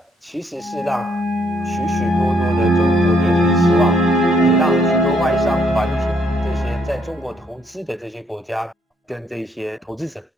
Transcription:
0.50 4.33 F2 medium
0.50 4.38 F3 medium
0.50 8.27 G#3 medium
0.50 8.28 G#5 medium
0.88 4.39 F4 medium
1.12 4.41 C4 medium
2.29 5.95 G#4 medium
4.38 8.20 C#2 medium
4.38 8.25 C#3 medium
4.38 7.25 E5 loud
5.12 8.25 G#3 medium
5.86 8.25 E4 medium

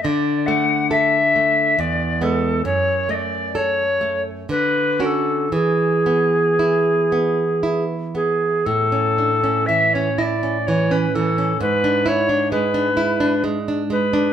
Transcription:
0.02 1.75 D3 soft
0.02 0.48 D5 medium
0.02 0.07 D#5 medium
0.46 1.18 A3 soft
0.46 0.90 F#5 medium
0.91 1.62 A4 soft
0.91 1.81 E5 medium
1.36 1.79 A3 soft
1.79 2.63 E2 medium
1.79 2.25 D5 medium
2.21 2.61 G#3 soft
2.21 2.61 B3 soft
2.21 2.65 A4 medium
2.65 4.45 F#2 soft
2.65 3.12 C#5 medium
3.09 3.82 A3 soft
3.09 3.15 D#5 medium
3.14 3.57 D5 medium
3.55 4.30 A4 soft
3.55 4.22 C#5 medium
4.01 4.49 A3 soft
4.49 5.48 D3 soft
4.49 5.03 B4 medium
5.00 5.48 C#4 soft
5.00 5.48 F#4 soft
5.00 5.07 A#4 soft
5.06 5.54 A4 soft
5.52 8.62 E3 soft
5.52 7.83 G#4 medium
6.06 6.91 B3 soft
6.59 7.43 E4 soft
7.12 7.94 B3 soft
7.63 8.45 E4 soft
8.15 8.66 B3 soft
8.15 8.67 G#4 medium
8.66 11.57 A2 soft
8.66 9.68 A4 medium
8.92 9.33 C#4 soft
9.18 9.43 D4 soft
9.44 9.83 C#4 soft
9.66 10.08 E3 soft
9.66 9.95 E5 medium
9.93 10.34 C#4 soft
9.93 10.20 C#5 medium
10.18 10.57 E4 soft
10.18 10.24 D#5 medium
10.23 10.68 D5 medium
10.43 10.81 C#4 soft
10.67 11.06 E3 soft
10.67 10.93 C#5 medium
10.91 11.29 C#4 soft
10.91 11.16 B4 medium
11.15 11.52 E3 soft
11.15 11.60 A4 medium
11.38 11.61 C#4 soft
11.61 14.33 G#2 medium
11.61 12.09 B4 medium
11.84 12.20 D4 soft
12.06 12.29 E4 soft
12.06 12.51 C#5 medium
12.29 12.65 D4 soft
12.51 12.89 G#3 soft
12.51 13.43 B4 medium
12.74 13.12 D4 soft
12.97 13.35 E4 soft
13.20 13.58 D4 soft
13.44 13.81 G#3 soft
13.68 14.05 D4 soft
13.90 14.27 G#3 soft
13.90 14.33 B4 medium
14.13 14.33 D4 soft

